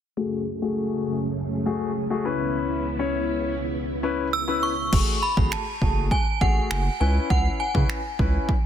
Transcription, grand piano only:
0.17 0.40 A3 medium
0.17 0.41 F#4 medium
0.17 0.41 G#4 medium
0.62 1.16 A3 medium
0.62 1.16 F#4 medium
0.62 1.16 G#4 medium
1.66 1.89 A3 medium
1.66 1.89 F#4 medium
1.66 1.89 G#4 medium
2.10 2.25 A3 medium
2.10 2.25 F#4 medium
2.10 2.25 G#4 medium
2.25 2.85 C#4 medium
2.25 2.85 E4 medium
2.25 2.85 B4 medium
2.99 3.54 C#4 medium
2.99 3.54 E4 medium
2.99 3.54 C#5 medium
4.03 4.27 C#4 medium
4.03 4.27 E4 medium
4.03 4.27 B4 medium
4.48 4.71 C#4 medium
4.48 4.71 E4 medium
4.48 4.71 B4 medium
4.92 5.16 A3 medium
4.92 5.16 F#4 medium
4.92 5.16 G#4 medium
5.37 5.60 A3 medium
5.37 5.60 F#4 medium
5.37 5.60 G#4 medium
5.81 6.13 A3 medium
5.81 6.13 F#4 medium
5.81 6.13 G#4 medium
6.41 6.80 A3 medium
6.41 6.80 F#4 medium
6.41 6.80 G#4 medium
7.00 7.60 C#4 medium
7.00 7.60 E4 medium
7.00 7.60 B4 medium
7.74 7.98 C#4 medium
7.74 7.98 E4 medium
7.74 7.98 B4 medium
8.19 8.50 C#4 medium
8.19 8.50 E4 medium
8.19 8.51 B4 medium

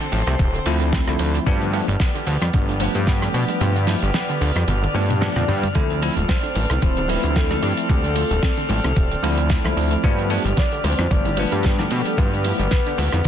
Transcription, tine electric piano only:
0.66 1.04 F3 loud
0.66 1.04 A3 medium
0.66 1.04 C4 medium
0.66 1.05 E4 loud
1.07 1.44 F3 medium
1.07 1.44 A3 medium
1.07 1.44 C4 medium
1.07 1.44 E4 medium
1.46 1.70 F3 loud
1.46 1.70 A3 medium
1.46 1.70 B3 medium
1.46 1.71 D4 loud
1.73 1.85 F3 medium
1.73 1.85 A3 medium
1.73 1.85 B3 medium
1.73 1.85 D4 loud
2.53 2.72 F3 medium
2.53 2.72 A3 medium
2.53 2.72 B3 medium
2.53 2.72 D4 medium
2.79 3.57 F3 medium
2.79 3.58 A3 medium
2.79 3.58 B3 medium
2.79 3.58 D4 loud
3.60 3.72 F3 medium
3.60 3.73 A3 medium
3.60 3.73 B3 medium
3.60 3.73 F4 medium
3.87 3.99 F3 medium
3.87 3.99 A3 medium
3.87 3.99 B3 medium
3.87 4.00 E4 medium
4.94 5.13 F3 medium
4.94 5.13 A3 medium
4.94 5.13 B3 medium
4.94 5.13 D4 loud
5.21 5.33 F3 loud
5.21 5.33 A3 medium
5.21 5.33 B3 medium
5.21 5.34 D4 loud
5.36 5.46 F3 medium
5.36 5.46 A3 medium
5.36 5.46 B3 medium
5.36 5.46 D4 medium
5.75 5.99 F3 loud
5.75 5.99 A3 medium
5.75 5.99 C4 medium
5.75 5.99 E4 loud
6.02 6.14 F3 medium
6.02 6.14 A3 medium
6.02 6.14 C4 medium
6.02 6.14 E4 loud
6.82 7.00 F3 medium
6.82 7.00 A3 medium
6.82 7.01 C4 medium
6.82 7.01 E4 medium
7.08 7.86 F3 medium
7.08 7.86 A3 medium
7.08 7.86 C4 medium
7.08 7.87 E4 loud
7.89 8.01 F3 medium
7.89 8.01 A3 medium
7.89 8.01 C4 medium
7.89 8.02 G4 medium
8.16 8.28 F3 medium
8.16 8.28 A3 medium
8.16 8.28 C4 medium
8.16 8.28 F4 medium
9.23 9.61 F3 loud
9.23 9.61 A3 medium
9.23 9.61 C4 medium
9.23 9.62 E4 loud
9.64 10.00 F3 medium
9.64 10.01 A3 medium
9.64 10.01 C4 medium
9.64 10.01 E4 medium
10.03 10.27 F3 loud
10.03 10.27 A3 medium
10.03 10.28 B3 medium
10.03 10.28 D4 loud
10.30 10.42 F3 medium
10.30 10.42 A3 medium
10.30 10.42 B3 medium
10.30 10.42 D4 loud
11.11 11.29 F3 medium
11.11 11.29 A3 medium
11.11 11.29 B3 medium
11.11 11.29 D4 medium
11.37 12.15 F3 medium
11.37 12.15 A3 medium
11.37 12.15 B3 medium
11.37 12.16 D4 loud
12.18 12.30 F3 medium
12.18 12.30 A3 medium
12.18 12.30 B3 medium
12.18 12.30 F4 medium
12.45 12.57 F3 medium
12.45 12.57 A3 medium
12.45 12.57 B3 medium
12.45 12.57 E4 medium

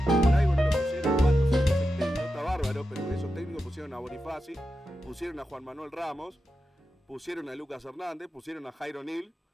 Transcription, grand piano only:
0.07 0.21 F3 medium
0.07 0.21 A#3 medium
0.07 0.22 D#4 medium
0.07 0.22 G#4 medium
0.07 0.24 G5 medium
0.26 0.56 F5 medium
0.58 0.72 D#5 medium
0.74 1.04 C5 medium
1.03 1.17 D#3 medium
1.03 1.18 G#3 medium
1.03 1.18 C#4 medium
1.03 1.18 F#4 medium
1.03 1.19 A4 medium
1.22 1.52 A#4 medium
1.53 1.67 C5 medium
1.70 2.00 C#5 medium
2.01 2.15 D5 medium
2.17 2.36 D#5 medium
2.95 3.55 D#3 medium
2.95 3.55 G#3 medium
2.95 3.56 C#4 medium
2.95 3.56 F#4 medium
4.09 4.52 F4 medium
4.09 4.52 A#4 medium
4.09 4.52 C#5 medium
4.09 4.52 F5 medium
4.57 5.32 G#4 medium
4.57 5.32 C#5 medium
4.57 5.32 F5 medium
4.57 5.32 G#5 loud
4.86 5.00 F#3 medium
4.86 5.00 C4 medium
4.86 5.00 F4 medium
4.86 5.01 A#4 medium
6.00 6.43 F4 soft
6.00 6.44 A#4 soft
6.00 6.44 C#5 soft
6.00 6.43 F5 medium
6.47 7.22 G#4 medium
6.47 7.22 C#5 medium
6.47 7.22 F5 medium
6.47 7.22 G#5 medium
6.77 6.91 D#3 medium
6.77 6.91 G#3 medium
6.77 6.92 C#4 medium
6.77 6.92 F#4 medium
7.72 7.86 F3 medium
7.72 7.87 A#3 medium
7.72 7.87 D#4 medium
7.72 7.87 F4 medium

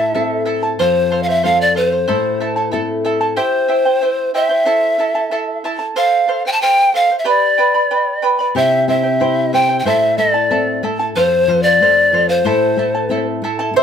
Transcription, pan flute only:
0.00 0.42 E5 medium
0.80 1.25 C5 medium
1.23 1.31 F5 medium
1.29 1.46 E5 medium
1.45 1.60 F5 medium
1.61 1.76 D5 loud
1.77 2.70 C5 medium
3.37 4.31 C5 loud
4.35 5.61 E5 loud
5.97 6.42 F5 medium
6.47 6.54 G5 loud
6.52 6.63 A5 medium
6.61 6.95 G5 loud
6.95 7.18 F5 loud
7.19 7.30 E5 medium
7.28 8.25 D5 medium
8.58 8.87 E5 medium
8.89 9.55 E5 medium
9.54 9.79 G5 medium
9.79 9.88 G5 medium
9.86 10.19 E5 loud
10.18 10.83 D5 medium
11.16 11.64 C5 loud
11.63 12.30 D5 loud
12.29 13.26 C5 medium

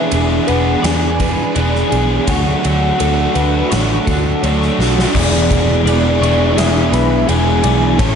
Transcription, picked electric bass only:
0.12 0.38 E1 medium
0.49 0.75 E1 medium
0.84 1.36 E2 medium
1.56 1.82 E1 medium
1.92 2.18 B1 medium
2.28 2.54 D2 medium
2.65 2.91 D2 medium
3.01 3.26 D2 medium
3.36 3.61 D2 medium
3.72 3.98 A1 medium
4.08 4.33 D2 medium
4.43 4.69 D2 medium
4.79 5.04 B1 medium
5.15 5.47 E1 loud
5.51 5.83 E1 medium
5.84 6.17 E1 medium
6.21 6.53 E1 loud
6.57 6.89 E1 medium
6.92 7.24 B1 medium
7.29 7.60 E1 medium
7.64 7.96 B1 medium
7.99 8.15 A1 loud

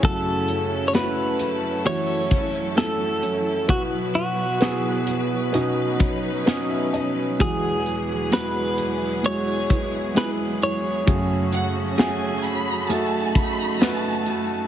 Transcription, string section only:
0.04 14.67 F#3 medium
0.04 3.66 C#4 medium
0.04 5.50 E4 medium
0.04 3.65 A4 medium
3.69 5.52 B3 medium
3.69 7.37 B4 medium
5.54 7.38 C#4 medium
5.54 7.38 D#4 medium
7.40 11.04 B3 medium
7.40 11.05 E4 medium
7.40 11.04 G#4 medium
11.09 14.67 A3 medium
11.09 12.89 C#4 medium
11.09 14.67 F#4 medium
12.91 14.67 D#4 medium

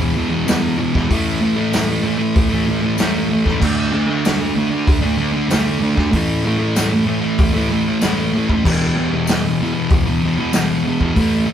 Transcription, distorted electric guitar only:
0.00 0.15 B2 medium
0.00 0.17 E3 medium
0.14 0.45 E2 medium
0.14 0.33 B2 medium
0.14 0.29 E3 medium
0.30 0.49 E3 medium
0.34 0.47 B2 medium
0.46 0.76 E2 medium
0.46 0.79 B2 medium
0.46 0.80 E3 loud
0.78 1.08 E2 medium
0.78 0.97 B2 medium
0.78 0.92 E3 medium
0.94 1.08 E3 medium
0.98 1.09 B2 medium
1.09 1.39 A2 medium
1.09 1.41 E3 loud
1.09 1.44 A3 loud
1.41 1.88 A2 medium
1.41 1.58 E3 medium
1.45 1.56 A3 medium
1.56 2.04 E3 medium
1.56 2.07 A3 medium
2.04 2.52 A2 medium
2.04 2.21 E3 medium
2.04 2.18 A3 medium
2.18 2.53 E3 medium
2.18 2.49 A3 medium
2.49 2.70 A3 medium
2.54 2.67 E3 medium
2.66 2.96 A2 medium
2.66 2.84 E3 medium
2.70 2.81 A3 medium
2.81 2.98 E3 medium
2.81 3.01 A3 medium
2.97 3.28 A2 medium
2.97 3.30 E3 loud
3.01 3.33 A3 loud
3.29 3.60 A2 medium
3.29 3.49 E3 medium
3.33 3.45 A3 medium
3.45 3.62 A3 medium
3.50 3.62 E3 medium
3.60 3.91 D3 medium
3.60 3.93 A3 medium
3.65 3.94 D4 loud
3.92 4.40 D3 medium
3.92 4.10 A3 medium
3.92 4.05 D4 medium
4.07 4.57 D4 medium
4.11 4.55 A3 medium
4.54 5.02 D3 medium
4.54 4.73 A3 medium
4.54 4.69 D4 medium
4.70 5.04 A3 medium
4.70 5.00 D4 medium
5.01 5.17 A3 medium
5.01 5.19 D4 medium
5.17 5.47 D3 medium
5.17 5.35 A3 medium
5.17 5.32 D4 medium
5.33 5.49 A3 medium
5.33 5.51 D4 medium
5.48 5.78 D3 medium
5.48 5.80 A3 loud
5.52 5.82 D4 loud
5.80 6.11 D3 medium
5.80 5.98 A3 medium
5.80 5.94 D4 medium
5.96 6.12 A3 medium
5.96 6.11 D4 medium
6.12 6.42 A2 medium
6.12 6.45 E3 loud
6.12 6.46 A3 medium
6.43 6.91 A2 medium
6.43 6.62 E3 medium
6.43 6.57 A3 medium
6.58 7.07 A3 medium
6.63 7.06 E3 medium
7.04 7.53 A2 medium
7.04 7.25 E3 medium
7.04 7.20 A3 medium
7.21 7.52 A3 medium
7.26 7.57 E3 medium
7.53 7.71 A3 medium
7.58 7.71 E3 medium
7.69 7.99 A2 medium
7.69 7.88 E3 medium
7.69 7.83 A3 medium
7.85 8.02 E3 medium
7.85 8.03 A3 medium
8.00 8.32 A2 medium
8.00 8.35 E3 medium
8.04 8.36 A3 loud
8.34 8.63 A2 medium
8.34 8.53 E3 medium
8.34 8.48 A3 medium
8.49 8.68 E3 medium
8.49 8.63 A3 medium
8.64 8.94 E2 medium
8.64 8.97 B2 medium
8.68 8.99 E3 loud
8.96 9.43 E2 medium
8.96 9.14 B2 medium
8.96 9.12 E3 medium
9.12 9.61 B2 medium
9.12 9.63 E3 medium
9.60 10.07 E2 medium
9.60 9.77 B2 medium
9.60 9.73 E3 medium
9.74 10.04 E3 medium
9.78 10.08 B2 medium
10.05 10.23 B2 medium
10.05 10.25 E3 medium
10.22 10.52 E2 medium
10.22 10.41 B2 medium
10.26 10.37 E3 medium
10.38 10.56 E3 medium
10.42 10.53 B2 medium
10.53 10.83 E2 medium
10.53 10.84 B2 medium
10.57 10.87 E3 medium
10.84 11.14 E2 medium
10.84 11.03 B2 medium
10.88 10.99 E3 medium
11.00 11.14 B2 medium
11.00 11.14 E3 medium
11.15 11.45 A2 loud
11.15 11.47 E3 medium
11.19 11.50 A3 loud
11.46 11.53 A2 medium
11.46 11.53 E3 medium
11.46 11.53 A3 medium

